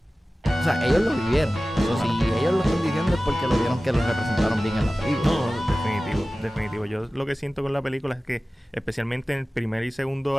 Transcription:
0.46 E2 F#5, kick, open hi-hat
0.89 E2, kick, snare, open hi-hat
1.11 A2 E5
1.33 E2 E5, kick, open hi-hat
1.55 E3 C#5
1.75 E2, kick, snare, open hi-hat
1.99 E2 B4
2.20 E2 C#5, kick, open hi-hat
2.63 E2, kick, snare, open hi-hat
2.85 A2 C#5
3.07 E2 B4, kick, open hi-hat
3.29 E3
3.51 E2, kick, snare, open hi-hat
3.71 E2
3.93 E2 F#5, kick, open hi-hat
4.37 E2, kick, snare, open hi-hat
4.58 A2 E5
4.80 E2 E5, kick, open hi-hat
5.01 E3 C#5
5.22 E2, kick, snare, open hi-hat
5.46 E2 B4
5.68 E2, kick, open hi-hat
6.08 E2 A4
6.12 kick, snare, open hi-hat
6.33 A2
6.56 D3, kick, open hi-hat
6.78 E2
7.00 G2, kick, snare, open hi-hat
7.23 E2

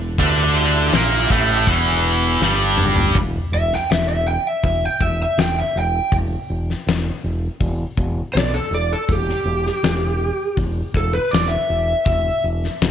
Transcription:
Already playing: E1 E2 E5
0.18 D2 D3 D4 E4 G4 B4 E5, kick, open hi-hat
0.53 E4 G4 E5, open hi-hat
0.92 A#1 A#2 A#3, snare, open hi-hat
1.30 A1 A2 A3, kick, open hi-hat
1.67 E1 E2 E3, kick, open hi-hat
2.03 open hi-hat
2.40 G1 G2 G3, snare
2.77 mid tom
2.96 floor tom
3.14 E1, kick, open hi-hat
3.52 E1 E5
3.73 G5, snare
3.90 E1 E5, snare, open hi-hat
4.09 E5
4.28 G5
4.47 E5
4.63 E1 E5, kick, open hi-hat
4.85 G5
5.01 E1 E5, kick
5.22 E5
5.37 E1 G5, snare, open hi-hat
5.60 E5
5.76 E1 G5
6.12 E1, kick, open hi-hat
6.50 E1
6.70 snare
6.87 E1, snare, open hi-hat
7.24 E1
7.60 E1, kick, open hi-hat
7.97 E1, kick
8.34 B1 D5, snare, open hi-hat
8.54 A4
8.71 E1 D5
8.93 A4
9.09 E1 G4, kick, open hi-hat
9.29 snare
9.45 E1
9.66 snare
9.83 E1, snare, open hi-hat
10.57 E1, kick, open hi-hat
10.94 E1 A4, kick
11.13 B4
11.31 E1 D5, snare, open hi-hat
11.48 E5
11.70 E1
12.06 E1 E5, kick, open hi-hat
12.44 E1
12.64 snare
12.81 E1, snare, open hi-hat

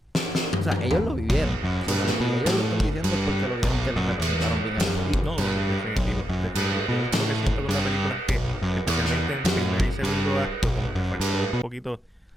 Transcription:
0.15 snare
0.35 snare
0.53 high tom
0.72 high tom
0.91 mid tom
1.30 B1, kick, crash
1.64 F#2
1.87 G2, crash
2.07 snare
2.20 B2
2.45 A2, snare, crash
2.80 kick
3.04 G2, crash
3.63 B1, kick, crash
3.96 F#2
4.19 E2, crash
4.40 snare
4.77 F#2, snare, crash
5.14 kick
5.38 G2, crash
5.96 B1, kick, crash
6.29 F#2
6.55 G2, crash
6.88 B2
7.12 A2, snare, crash
7.47 kick
7.69 G2, crash
8.28 B1, kick, crash
8.62 F#2
8.87 E2, crash
9.05 snare
9.44 F#2, snare, crash
9.80 kick
10.02 G2, crash
10.63 B1, kick, crash
10.95 F#2
11.20 G2, crash
11.53 B2

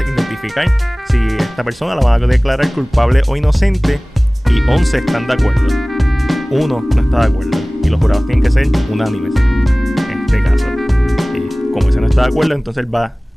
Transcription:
Already playing: C5
0.06 shaker
0.18 G4, cross-stick, snare, closed hi-hat, shaker
0.49 A#4, closed hi-hat, shaker
0.67 kick, shaker
0.79 F4, closed hi-hat, shaker
0.97 G4
1.10 G4, kick, closed hi-hat, shaker
1.29 closed hi-hat, shaker
1.39 cross-stick, snare, closed hi-hat, shaker
1.71 closed hi-hat, shaker
2.01 A#1, kick, closed hi-hat, shaker
2.31 kick, closed hi-hat, shaker
2.51 shaker
2.62 cross-stick, snare, closed hi-hat, shaker
2.93 C2, snare, closed hi-hat, shaker
3.12 kick, shaker
3.24 closed hi-hat, shaker
3.44 kick
3.55 G#1, kick, closed hi-hat, shaker
3.74 closed hi-hat, shaker
3.84 cross-stick, snare, closed hi-hat, shaker
4.16 kick, closed hi-hat, shaker
4.35 shaker
4.45 C2 A#3 C4 D4 D#4 G4 A#4, kick, closed hi-hat, shaker
4.76 C5, kick, closed hi-hat, shaker
4.97 shaker
5.07 G4, cross-stick, snare, closed hi-hat, shaker
5.38 A#1 A#4, closed hi-hat, shaker
5.56 A#3 C4 D4 D#4 G4, kick, shaker
5.69 F4, closed hi-hat, shaker
5.88 G4
6.00 C2 G4, kick, closed hi-hat, shaker
6.19 closed hi-hat, shaker
6.29 A#3 C4 D4 D#4 G4, cross-stick, snare, closed hi-hat, shaker
6.60 A#3 C4 D4 D#4 G4, closed hi-hat, shaker
6.90 C2 A#3 C4 D4 D#4 G4, kick, closed hi-hat, shaker
7.21 kick, closed hi-hat, shaker
7.41 shaker
7.52 cross-stick, snare, closed hi-hat, shaker
7.83 D#2, snare, closed hi-hat, shaker
8.01 A#3 C4 D4 D#4 G4, kick, shaker
8.14 closed hi-hat, shaker
8.33 kick
8.44 A#1, kick, closed hi-hat, shaker
8.64 closed hi-hat, shaker
8.74 A#3 C4 D4 D#4 G4, cross-stick, snare, closed hi-hat, shaker
9.05 A#3 C4 D4 D#4 G4, closed hi-hat, shaker
9.35 A#1 G#3 A#3 C4 C#4 F4 A#4, kick, closed hi-hat, shaker
9.66 C5, kick, closed hi-hat, shaker
9.86 shaker
9.97 G4, cross-stick, snare, closed hi-hat, shaker
10.28 G#1 A#4, closed hi-hat, shaker
10.46 A#3 C4 C#4 F4 G#4, kick, shaker
10.59 F4, closed hi-hat, shaker
10.77 G4
10.89 A#1 G4, kick, closed hi-hat, shaker
11.08 closed hi-hat, shaker
11.18 A#3 C4 C#4 F4 G#4, cross-stick, snare, closed hi-hat, shaker
11.48 A#3 C4 C#4 F4 G#4, closed hi-hat, shaker
11.80 A#1 A#3 C4 C#4 F4 G#4, kick, closed hi-hat, shaker
12.11 kick, closed hi-hat, shaker
12.31 shaker
12.42 cross-stick, snare, closed hi-hat, shaker

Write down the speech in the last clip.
identificar si esta persona la van a declarar culpable o inocente y 11 están de acuerdo. Uno no está de acuerdo y los jurados tienen que ser unánimes en este caso. Y como ese no está de acuerdo, entonces va